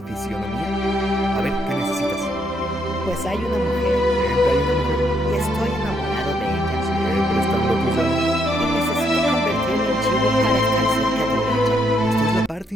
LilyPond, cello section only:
\new Staff \with { instrumentName = "Cello section" } { \time 3/4 \key c \major \tempo 4 = 58 g4. d'8 c'4 | b2 a8 g8 | g4. e'8 d'8 e'16 d'16 | c'2 b8 a8 | }